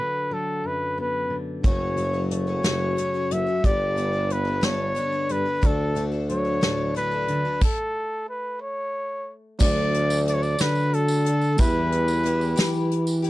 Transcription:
Already playing: D3 F#3 D4 B4
0.31 F#3 A4
0.64 F#2 B4
0.98 B3 B4
1.30 D3
1.63 F#1 F#2 C#3 F#3 A3 C#4 F#4 C#5, kick, closed hi-hat
1.97 F#3 A3 C#4, closed hi-hat
2.01 F#4
2.13 F#3 A3 C#4 F#4
2.31 A3 C#5, closed hi-hat
2.47 F#3 A3 C#4 F#4
2.63 F#1 F#2 C#3 F#3 A3 C#4 F#4, snare, closed hi-hat
2.97 F#3 A3 C#4 F#4, closed hi-hat
3.14 F#3 A3 C#4 F#4
3.31 F#1 F#3 E5, closed hi-hat
3.47 F#3 A3 C#4 F#4
3.64 G1 G2 G3 B3 D4 G4 A4 D5, kick, closed hi-hat
3.96 D3 G3 B3 D4 A4, closed hi-hat
4.13 B3 D4 A4
4.30 B3 B4, closed hi-hat
4.45 B3 D4 A4
4.61 G1 D3 G3 B3 D4 A4 C#5, snare, closed hi-hat
4.95 G3 B3 D4 A4, closed hi-hat
5.13 B3 D4 A4
5.29 G2 D3 B4, closed hi-hat
5.45 B3 D4 A4
5.62 D2 D3 F#3 A3 D4 F#4 A4, kick, closed hi-hat
5.66 A4
5.95 D3 F#3 A3 D4 A4, closed hi-hat
6.12 A3 D4 A4
6.29 F#3 C#5, closed hi-hat
6.45 A3 D4 A4
6.61 D2 A2 D3 F#3 A3 D4 A4, snare, closed hi-hat
6.95 F#3 A3 D4 A4 B4, closed hi-hat
7.11 A3 D4 A4
7.28 D3, closed hi-hat
7.45 A3 D4 A4
7.61 A4, kick, crash
8.30 B4
8.62 C#5
9.59 D2 D3 F#3 A3 D4 A4 D5, kick, crash, tambourine
9.94 closed hi-hat
10.10 tambourine
10.26 F#3 A3 D4 A4 D5, closed hi-hat
10.34 C#5
10.42 D5, tambourine
10.59 D3 F#3 A3 D4 A4 B4, snare, closed hi-hat, tambourine
10.75 tambourine
10.93 A4, closed hi-hat
11.08 tambourine
11.24 A3 D4 A4, closed hi-hat
11.41 tambourine
11.57 E2 E3 G3 B3 E4 G4 B4 E5, kick, closed hi-hat, tambourine
11.92 closed hi-hat
12.08 tambourine
12.23 E3 B3 E4 G4, closed hi-hat
12.41 tambourine
12.56 E3 B3 E4 G4, snare, closed hi-hat, tambourine
12.74 tambourine
12.91 closed hi-hat
13.07 tambourine
13.22 B3 E4 G4, closed hi-hat

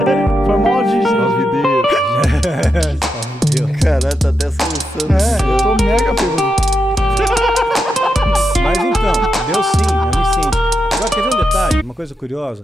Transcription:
Already playing: D3 G3 A#3 D4 G4 D5
0.07 D4 G4
0.26 G1 A#3
0.46 G3
0.66 G4
1.05 A#4
1.64 C5
1.84 D5
2.24 D2, closed hi-hat
2.43 closed hi-hat
2.63 D2, closed hi-hat
2.83 closed hi-hat
3.03 clap, closed hi-hat
3.23 closed hi-hat
3.42 D3, closed hi-hat
3.47 closed hi-hat
3.52 closed hi-hat
3.57 closed hi-hat
3.82 D2, closed hi-hat
4.01 closed hi-hat
4.11 closed hi-hat
4.21 D2, closed hi-hat
4.41 closed hi-hat
4.60 clap, closed hi-hat
4.65 closed hi-hat
4.70 closed hi-hat
4.75 closed hi-hat
4.80 closed hi-hat
5.00 closed hi-hat
5.10 D2
5.20 open hi-hat
5.39 G1 G4, closed hi-hat
5.59 closed hi-hat
5.79 G1 A#4, closed hi-hat
5.99 closed hi-hat
6.18 clap, closed hi-hat
6.38 G4, closed hi-hat
6.58 G1, closed hi-hat
6.63 closed hi-hat
6.68 closed hi-hat
6.73 closed hi-hat
6.97 G1 G4, closed hi-hat
7.17 closed hi-hat
7.27 closed hi-hat
7.37 A#4, closed hi-hat
7.56 closed hi-hat
7.76 clap, closed hi-hat
7.96 C5, closed hi-hat
8.16 G1 D5, closed hi-hat
8.26 G1
8.35 open hi-hat
8.55 D#1 F4, closed hi-hat
8.75 closed hi-hat
8.95 D#1 A4, closed hi-hat
9.14 closed hi-hat
9.34 clap, closed hi-hat
9.54 G4, closed hi-hat
9.74 D#2, closed hi-hat
9.79 closed hi-hat
9.84 closed hi-hat
9.89 closed hi-hat
10.13 D#1 G4, closed hi-hat
10.33 closed hi-hat
10.43 closed hi-hat
10.52 D#1 A#4, closed hi-hat
10.72 closed hi-hat
10.92 clap, closed hi-hat
10.97 closed hi-hat
11.02 closed hi-hat
11.07 closed hi-hat
11.12 D5, closed hi-hat
11.31 D#5, closed hi-hat
11.41 D#1
11.51 open hi-hat
11.71 C2 D#4, closed hi-hat

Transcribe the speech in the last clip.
Foi mal de. de Salve de... Deus. Salve Deus. Caralho, tá até soluçando É, de Deus. eu tô mega bêbado. Mas então, Deus sim, é onisciente. Agora, quer ver um detalhe? Uma coisa curiosa?